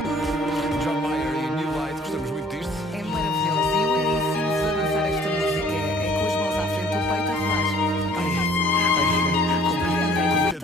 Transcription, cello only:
\new Staff \with { instrumentName = "Cello" } { \clef bass \time 3/4 \key ees \major \tempo 4 = 70 d'4 ees'4 r4 | ees4 ees4 ees4 | g,4 g,4 g,4 | f,4 f,4 f,4 | }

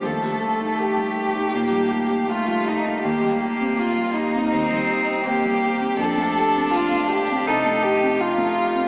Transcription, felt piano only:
\new Staff \with { instrumentName = "Felt piano" } { \time 4/4 \key ees \lydian \tempo 4 = 81 ees,16 g16 g'16 ees'8 g16 g'16 ees'16 bes,16 g16 g'16 ees'8 g16 g'16 ees'16 | ees,16 g16 g'16 c'8 g16 g'16 c'16 ees,16 g16 g'16 c'8 g16 g'16 c'16 | f,16 a16 g'16 c'8 a16 g'16 c'16 c16 a16 g'16 c'8 a16 g'16 c'16 | }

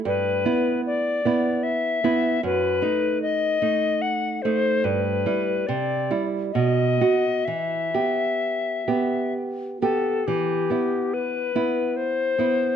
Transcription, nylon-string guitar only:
\new Staff \with { instrumentName = "Nylon-string guitar" } { \time 3/4 \key e \minor \tempo 4 = 71 g,8 <b e'>4 <b e'>4 <b e'>8 | fis,8 <a dis'>4 <a dis'>4 <a dis'>8 | g,8 <g e'>8 c8 <g e'>8 b,8 <b fis'>8 | e8 <b g'>4 <b g'>4 <b g'>8 |
e8 <b e'>4 <b e'>4 <b e'>8 | }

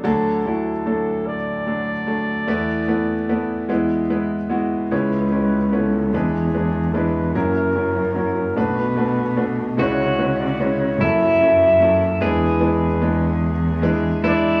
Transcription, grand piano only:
<<
  \new Staff \with { instrumentName = "Grand piano" } { \time 6/8 \key e \mixolydian \tempo 4. = 49 <fis a d' a'>8 <fis a d' e'>8 <fis a d' a'>8 r8 <fis a d' a'>8 <fis a d' a'>8 | <a b e' b'>8 <a b e' b'>8 <a b e' b'>8 <gis b e' b'>8 <gis b e' b'>8 <gis b e' fis'>8 | <gis cis' e' b'>8 <gis cis' e' b'>8 <b cis' e' b'>8 <gis d' e' b'>8 <gis d' e' b'>8 <gis d' e' b'>8 | <fis cis' e' ais'>8 <fis cis' e' ais'>8 <fis cis' e' ais'>8 <a d' fis' b'>8 <a d' fis' b'>8 <a d' fis' b'>8 |
<gis cis' e' b'>8 <gis cis' e' b'>8 <gis cis' e' b'>8 <fis cis' e' a'>8 <fis cis' e' a'>8 <fis cis' e' a'>8 | <gis d' e' b'>8 <gis d' e' b'>8 <gis d' e' b'>8 r8 <gis d' e' b'>8 <gis d' e' b'>8 | }
  \new Staff \with { instrumentName = "Grand piano" } { \clef bass \time 6/8 \key e \mixolydian <d, d>2. | <e, e>4. <e, e>4. | <cis, cis>4. <e, e>4. | <fis,, fis,>4. <b,, b,>4. |
<cis, cis>4. <fis,, fis,>4. | <e, e>2. | }
>>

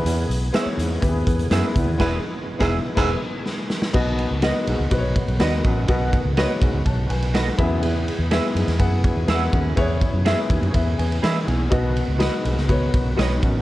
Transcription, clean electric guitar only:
\new Staff \with { instrumentName = "Clean electric guitar" } { \time 4/4 \key b \major \tempo 4 = 124 r4 <gis' b' e''>16 r4. r16 <gis' b' e''>16 r8. | <gis' b' e''>8 r8. <gis' b' e''>8 r16 <gis' b' e''>8 r4. | r4 <fis' b' dis''>16 r4. r16 <fis' b' dis''>16 r8. | r4 <fis' b' dis''>16 r4. r16 <fis' b' dis''>16 r8. |
r4 <gis' b' e''>16 r4. r16 <gis' b' e''>16 r8. | r4 <gis' b' e''>16 r4. r16 <gis' b' e''>16 r8. | r4 <fis' b' dis''>16 r4. r16 <fis' b' dis''>16 r8. | }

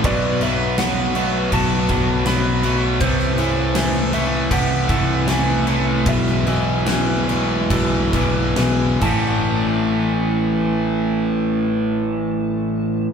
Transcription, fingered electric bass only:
\new Staff \with { instrumentName = "Fingered electric bass" } { \clef bass \time 4/4 \key a \dorian \tempo 4 = 76 b,,2 b,,8 b,,4. | c,2 c,8 c,4. | b,,2 b,,8 b,,8 b,,8 a,,8~ | a,,1 | }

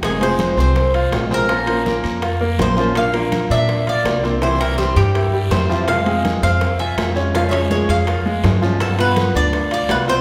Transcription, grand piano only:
\new Staff \with { instrumentName = "Grand piano" } { \time 4/4 \key f \minor \tempo 4 = 164 r8 <aes aes'>4 <c' c''>4 <f' f''>4 <c' c''>8 | <f f'>4 <bes bes'>4 <f' f''>8 <bes bes'>4 <f f'>8~ | <f f'>8 <bes bes'>4 <d' d''>4 <f' f''>4 <c' c''>8 | <e e'>4 <g g'>4 <e' e''>8 <g g'>4 <f f'>8~ |
<f f'>8 <aes aes'>4 <c' c''>4 <f' aes''>4 <des' des''>8 | <f f'>4 <aes aes'>4 <f' f''>8 <aes aes'>4 <f f'>8~ | <f f'>8 <b b'>4 <d' d''>4 <f' f''>4 <c' c''>8 | }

